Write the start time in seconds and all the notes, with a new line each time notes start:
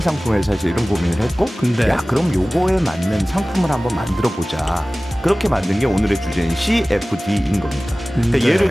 Already playing: F2 A5
0.08 snare, closed hi-hat, ride
0.17 snare, ride
0.26 D2, closed hi-hat, ride, shaker
0.33 G3 E4 F4 C5
0.43 D2, kick, closed hi-hat, ride
0.52 snare
0.60 closed hi-hat, ride, shaker
0.67 G3 E4 F4, ride
0.72 C5
0.78 snare, closed hi-hat, ride
0.86 snare, closed hi-hat, shaker
0.95 snare, closed hi-hat, ride, shaker
1.03 snare
1.12 closed hi-hat, ride
1.20 G3 E4 F4 C5, snare, ride
1.30 kick, snare, closed hi-hat, shaker
1.36 G3 E4 F4, ride
1.41 C5
1.47 snare, closed hi-hat, ride
1.56 snare
1.64 snare, closed hi-hat, ride, shaker
1.73 snare
1.82 D2, kick, closed hi-hat, ride
1.99 closed hi-hat, ride, shaker
2.05 G3 E4 F4, shaker
2.10 C5
2.16 snare, closed hi-hat, ride
2.25 snare, closed hi-hat, shaker
2.34 kick, open hi-hat, ride, shaker
2.51 closed hi-hat, ride
2.68 kick, closed hi-hat, ride, shaker
2.76 snare, closed hi-hat
2.85 E5, snare, closed hi-hat, ride
2.94 snare
3.01 A#3 D4 F4, closed hi-hat, ride, shaker
3.05 E5
3.12 E2, snare
3.20 C2 G5, kick, closed hi-hat, ride
3.29 snare
3.38 closed hi-hat, ride, shaker
3.44 A#3 D4 F4, ride
3.49 C5
3.55 A#5, snare, closed hi-hat, ride
3.64 snare, closed hi-hat, shaker
3.72 closed hi-hat, ride, shaker
3.90 A#5, closed hi-hat, ride
3.97 A#3 D4 F4 C5
4.07 C6, kick, snare, closed hi-hat, ride, shaker
4.13 A#3 D4 F4
4.18 C5
4.24 snare, closed hi-hat, ride
4.33 snare
4.42 A5, snare, closed hi-hat, ride, shaker
4.50 snare
4.59 C2, kick, closed hi-hat, ride
4.77 closed hi-hat, ride, shaker
4.83 A#3 D4 F4
4.88 C5
4.94 snare, closed hi-hat, ride
5.03 snare, closed hi-hat, shaker
5.11 G5, kick, open hi-hat, ride, shaker
5.28 F5, closed hi-hat, ride
5.45 F2 A#3 D4 F4 C5, kick, closed hi-hat, ride, shaker
5.54 snare
5.63 snare, closed hi-hat, ride
5.72 snare, ride
5.80 C2, closed hi-hat, ride, shaker
5.88 A#3 D4 F4 C5
5.98 C2, kick, closed hi-hat, ride
6.07 snare
6.15 closed hi-hat, ride, shaker
6.22 A#3 D4 F4, ride
6.26 C5
6.32 snare, closed hi-hat, ride
6.41 snare, closed hi-hat, shaker
6.50 snare, closed hi-hat, ride, shaker
6.59 snare, ride
6.67 snare, closed hi-hat, ride
6.75 A#3 D4 F4 C5
6.84 kick, snare, closed hi-hat, ride, shaker
6.91 A#3 D4 F4
6.96 C5
7.01 snare, closed hi-hat, ride
7.11 snare
7.19 snare, closed hi-hat, ride, shaker
7.28 snare
7.37 C2, kick, closed hi-hat, ride
7.46 snare
7.54 closed hi-hat, ride, shaker
7.60 A#3 D4 F4
7.65 C5
7.71 snare, closed hi-hat, ride
7.80 snare, closed hi-hat, shaker
7.88 kick, open hi-hat, ride, shaker
7.98 snare
8.05 closed hi-hat, ride
8.23 kick, snare, closed hi-hat, ride, shaker
8.32 snare, closed hi-hat
8.41 snare, closed hi-hat, ride
8.49 snare, ride
8.54 G3 E4, snare, ride
8.58 C2 F4 E5, clap, closed hi-hat, ride, shaker